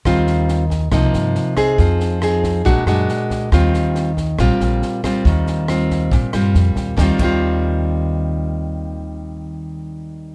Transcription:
<<
  \new Staff \with { instrumentName = "Nylon-string guitar" } { \time 4/4 \key ees \major \tempo 4 = 139 << { <g c' f'>4. r8 <f bes ees'>4. <c' ees' aes'>8~ | <c' ees' aes'>4 <c' ees' aes'>4 <aes d' fis'>8 <aes d' fis'>4. | <g c' f'>4. r8 <g c' f'>4. <g c' f'>8~ | <g c' f'>4 <g c' f'>4. <g c' f'>4. |
<ees g c' f'>8 <ees g c' f'>2.~ <ees g c' f'>8~ | <ees g c' f'>1 | } \\ { ees2 c2 | f2 bes,2 | ees2 bes,2 | ees2 bes,2 |
r1 | r1 | } >> }
  \new Staff \with { instrumentName = "Upright bass" } { \clef bass \time 4/4 \key ees \major ees,2 c,16 r16 g,8 r4 | f,2 bes,,16 r16 fis,8 r4 | ees,2 bes,,16 r16 bes,,8 r4 | ees,2 bes,,16 r16 g,8 f,8 ees,8 |
ees,8 ees,2.~ ees,8~ | ees,1 | }
  \new DrumStaff \with { instrumentName = "Drums" } \drummode { \time 4/4 <bd ss sn>8 sn8 sn8 <bd sn>8 <bd ss sn>8 sn8 sn8 <bd ss sn>8 | <bd sn>8 sn8 <ss sn>8 <bd sn>8 <bd sn>8 <ss sn>8 sn8 <bd sn>8 | <bd ss sn>8 sn8 sn8 <bd sn>8 <bd ss sn>8 sn8 sn8 <bd ss sn>8 | <bd sn>8 sn8 <ss sn>8 <bd sn>8 <bd sn>8 <ss sn>8 sn8 <bd sn>8 |
<bd sn>8 <cymc bd>8 r4 r4 r4 | r4 r4 r4 r4 | }
>>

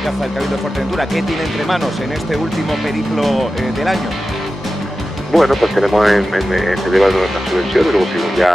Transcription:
<<
  \new Staff \with { instrumentName = "Overdriven electric guitar" } { \clef bass \time 4/4 \key c \lydian \tempo 4 = 170 <c g>8 <c g>8 <c g>8 <c g>8 <c g>8 <c g>8 <c g>8 <c g c'>8 | <a, e a>8 <a, e>8 <a, e>8 <a, e>8 <a, e>8 <a, e>8 <a, e>8 <d a d'>8 | <d a>8 <d a>8 <d a>8 <d a>8 <d a>8 <d a>8 <d a>8 <d a d'>8 | <g, d g>8 <g, d>8 <g, d>8 <g, d>8 <g, d>8 <g, d>8 <g, d>8 <c g c'>8 |
<c g>8 <c g>8 <c g>8 <c g>8 <c g>8 <c g>8 <c g>8 <c g c'>8 | <c g c'>8 <c g c'>8 <c g c'>8 <c g c'>8 <c g c'>8 <c g c'>8 <c g c'>8 <c g c'>8 | }
  \new Staff \with { instrumentName = "Picked electric bass" } { \clef bass \time 4/4 \key c \lydian c,8 c,8 c,8 g,8 c,8 c,8 c,8 c,8 | a,,8 a,,8 a,,8 a,,8 g,,8 a,,8 a,,8 a,,8 | a,,8 a,,8 a,,8 e,8 a,,8 a,,8 a,,8 a,,8 | g,,8 g,,8 g,,8 g,,8 e,,8 g,,8 b,,8 c,8 |
c,8 c,8 c,8 g,8 c,8 c,8 c,8 c,8 | c,8 c,8 c,8 c,8 c,8 g,8 g,8 c,8 | }
  \new DrumStaff \with { instrumentName = "Drums" } \drummode { \time 4/4 cymc8 cymc8 <cymc sn>8 cymc8 <cymc bd>8 <cymc bd>8 <cymc sn>8 <cymc bd>8 | <cymc bd>8 cymc8 <cymc sn>8 cymc8 <cymc bd>8 <cymc bd>8 <cymc sn>8 <cymc bd>8 | cymc8 cymc8 <cymc sn>8 cymc8 <cymc bd>8 <cymc bd>8 <cymc sn>8 <cymc bd>8 | <cymc bd>8 cymc8 <cymc sn>8 cymc8 <cymc bd>8 <cymc bd>8 <cymc sn>8 <cymc bd>8 |
cymc8 cymc8 <cymc sn>8 cymc8 <cymc bd>8 <cymc bd>8 <cymc sn>8 sn8 | <cymc bd>4 <cymc sn>8. bd16 <bd sn>8 sn8 sn8 sn8 | }
>>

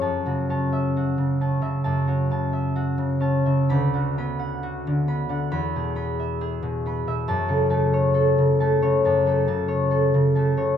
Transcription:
<<
  \new Staff \with { instrumentName = "Harp" } { \time 4/4 \key fis \minor \tempo 4 = 67 << { a''1 | b''2 b''2 | a''1 | } \\ { cis''16 fis'16 a''16 e''16 fis'16 cis16 a''16 e''16 a''16 fis'16 a''16 e''16 fis'16 cis16 a''16 e''16 | r16 fis'16 b''16 fis''16 fis'16 d16 b''16 fis''16 r16 gis'16 b''16 e''16 gis'16 b,16 b''16 e''16 | r16 a'16 a''16 cis''16 a'16 cis16 a''16 cis''16 a''16 a'16 a''16 cis''16 a'16 cis16 a''16 cis''16 | } >> }
  \new Staff \with { instrumentName = "Harp" } { \clef bass \time 4/4 \key fis \minor <fis, cis'>16 cis16 cis'4 cis'16 cis16 fis,16 cis'16 cis4 cis'16 cis16 | d,16 d16 b4 b16 d16 e,16 b,16 b4 b16 b,16 | fis,16 cis16 a4 a16 cis16 fis,16 a16 cis4 a16 cis16 | }
>>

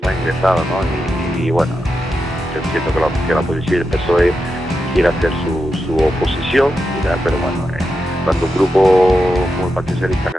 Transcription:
<<
  \new Staff \with { instrumentName = "Overdriven electric guitar" } { \clef bass \time 4/4 \key e \phrygian \tempo 4 = 116 <e, b, e>4 <c g c'>8 <e, b, e>8 <f, c f>8 <e, b,>8 <e, b,>8 <e, b, e>8 | <e, b, e>4 <c g c'>8 <e, b, e>8 <f, c f>8 <e, b,>8 <e, b,>8 <e, b, e>8 | <e, b, e>4 <c g c'>8 <e, b, e>8 <f, c f>8 <e, b,>8 <e, b,>8 <e, b, e>8 | <e, b, e>4 <c g c'>8 <e, b, e>8 <f, c f>8 <e, b,>8 <f, c f>4 |
<e, b, e>4 <c g c'>8 <e, b, e>8 <f, c f>8 <e, b,>8 <e, b,>8 <e, b, e>8 | }
  \new Staff \with { instrumentName = "Fingered electric bass" } { \clef bass \time 4/4 \key e \phrygian e,,4 c,8 e,,8 f,,8 e,,8 e,,8 e,,8 | e,,4 c,8 e,,8 f,,8 e,,8 e,,8 e,,8 | e,,4 c,8 e,,8 f,,8 e,,8 e,,8 e,,8 | e,,4 c,8 e,,8 f,,8 e,,8 f,,4 |
e,,4 c,8 e,,8 f,,8 e,,8 e,,8 e,,8 | }
  \new DrumStaff \with { instrumentName = "Drums" } \drummode { \time 4/4 <hho bd>8 hho8 <hho sn>8 <hho bd>8 <hho bd>16 sn16 hho8 <hho sn>8 <hho bd>8 | <hho bd>8 hho8 <hho sn>8 <hho bd>8 <hho bd>8 hho8 <hho sn>8 <hho bd>8 | <hho bd>8 hho8 <hho sn>8 <hho bd>8 <hho bd>16 sn16 hho8 <hho sn>8 <hho bd>8 | <hho bd>8 hho8 <hho sn>8 <hho bd>8 <hho bd>16 sn16 hho8 <hho sn>8 hho8 |
<cymc bd>8 hho8 <hho sn>8 <hho bd>8 <hho bd>16 sn16 hho8 <hho sn>8 <hho bd>8 | }
>>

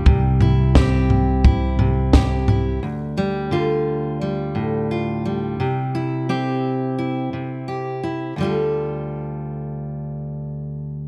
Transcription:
<<
  \new Staff \with { instrumentName = "Steel-string acoustic guitar" } { \time 4/4 \key d \minor \tempo 4 = 87 << { g8 e'8 g'4 e'4 g'8 e'8 | r8 g8 f'4 g4 f'8 g8~ | g8 e'8 g'4 e'4 g'8 e'8 | <d g f' a'>1 | } \\ { c4 c'4. c4. | d,4 d4. a,4. | c4 c'4. c4. | d,1 | } >> }
  \new Staff \with { instrumentName = "Fingered electric bass" } { \clef bass \time 4/4 \key d \minor c,1 | r1 | r1 | r1 | }
  \new DrumStaff \with { instrumentName = "Drums" } \drummode { \time 4/4 <bd tomfh>8 tomfh8 <bd sn tomfh>8 tomfh8 <bd tomfh>8 tomfh8 <bd sn tomfh>8 tomfh8 | r4 r4 r4 r4 | r4 r4 r4 r4 | r4 r4 r4 r4 | }
>>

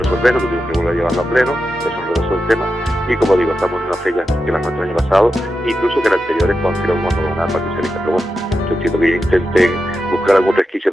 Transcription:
<<
  \new Staff \with { instrumentName = "Tonewheel organ" } { \time 6/8 \key g \phrygian \tempo 4. = 57 <bes' d'' f'' d'''>2. | <a' eis'' g''>2. | <a' e'' fis''>2. | <aes f'' g'' b''>2.~ |
<aes f'' g'' b''>2. | }
  \new Staff \with { instrumentName = "Trumpet" } { \time 6/8 \key g \phrygian f'4 r8 bes'4. | a'4. a'4 r8 | fis'4 r8 b'4. | g'4. f'4 r8 |
r4. d''8 b'8 b'16 c''16 | }
  \new Staff \with { instrumentName = "Grand piano" } { \time 6/8 \key g \phrygian <ees bes f' d''>4 r8 <ees bes f' d''>4 r8 | <a eis' g' bis'>4 r8 <a eis' g' bis'>4 r8 | <e' fis' b' c''>4 r8 <b, e' f' fis' b'>4 r8 | <aes f' g' b'>4 r8 <aes f' g' d''>4 r8 |
<aes f' g' des'' d''>4 r8 <aes f' g' b'>4 r8 | }
  \new Staff \with { instrumentName = "Grand piano" } { \clef bass \time 6/8 \key g \phrygian c4. r4. | a,4. r4. | d4. r4. | g,4. r4. |
g,4. r4. | }
  \new Staff \with { instrumentName = "Horn section" } { \time 6/8 \key g \phrygian << { <f f'>4 r8 <bes bes'>4. | <a a'>4. <a a'>4 r8 | <fis fis'>4 r8 <b b'>4. | <g g'>4. <f f'>4 r8 |
r4. <d' d''>8 <b b'>8 <b b'>16 <c' c''>16 | } \\ { <bes d'>4. <d' ees'>4. | <bis cis'>4. <bis cis'>4. | <a c'>4. <e' fis'>4. | <b d'>4. <aes b>4. |
r2. | } >> }
  \new Staff \with { instrumentName = "Fingered electric bass" } { \clef bass \time 6/8 \key g \phrygian c,4 bes,,2 | a,,4 g,,2 | d,4 c,2 | g,,4 f,,2 |
g,,4 f,,2 | }
  \new DrumStaff \with { instrumentName = "Drums" } \drummode { \time 6/8 <cymc bd>8 hh8 <hh bd>8 <hh sn>8 hh8 hh8 | <hh bd>8 hh8 <hh bd sn>8 <hh sn>8 hh8 hh8 | <hh bd>8 hh8 <hh bd>8 <hh sn>8 hh8 hh8 | <hh bd>8 hh8 <hh bd>8 sn8 sn8 sn16 sn16 |
<hh bd>8 hh8 <hh bd>8 <hh sn>8 hh8 hh8 | }
>>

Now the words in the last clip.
resolverlo, que tuvimos que volver a llevarlo a pleno, eso nos resolvió el tema, y como digo, estamos en una fecha que las nuestras año pasado, incluso que las anteriores cuando, cuando gobernaba el Partido Socialista, pero bueno, yo entiendo que intenten buscar algún resquicio